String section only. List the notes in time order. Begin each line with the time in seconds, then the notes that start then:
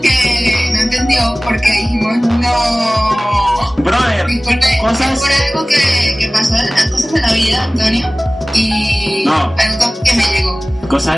Already playing: B2 F#3 D#4 B4 F#5
3.63 C#3
3.70 G#3
4.23 E4
4.49 D#5
8.24 C#5
10.69 B2
10.82 F#3
10.98 B4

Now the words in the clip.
que no entendió porque dijimos no. Brother, Disculpe, cosas... es por algo que, que pasó, cosas de la vida, Antonio, y No. algo que me llegó. Cosas